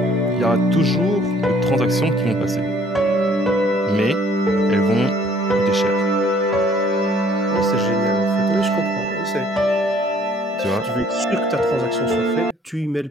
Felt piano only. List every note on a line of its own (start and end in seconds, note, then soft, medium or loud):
0.00 0.89 D5 medium
1.43 3.01 B4 medium
2.95 3.48 C#5 medium
3.46 4.52 B4 medium
4.47 5.20 A4 medium
5.50 6.55 B4 medium
6.53 7.57 C#5 medium
7.55 8.52 B4 medium
9.56 11.66 D5 medium
11.58 12.12 A#4 medium
12.10 12.51 A4 medium